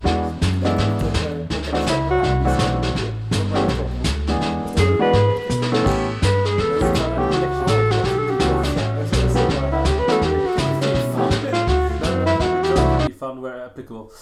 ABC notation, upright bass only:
X:1
M:4/4
L:1/8
Q:"Swing" 1/4=165
K:Amix
V:1 name="Upright bass" clef=bass
E,,2 F,,2 ^G,,2 E,,2 | D,,2 C,,2 =C,,2 B,,,2 | A,,,2 G,,,2 B,,,2 D,,2 | E,, z F,, z ^G,, z B,,2 |
A,,2 G,,2 E,,2 B,,,2 | C,,2 A,,,2 B,,,2 C,,2 | A,,,2 B,,,2 C,,2 D,, z | E,, z C,2 B,,2 A,,2 |
D,,2 F,,2 E,,2 =C,,2 |]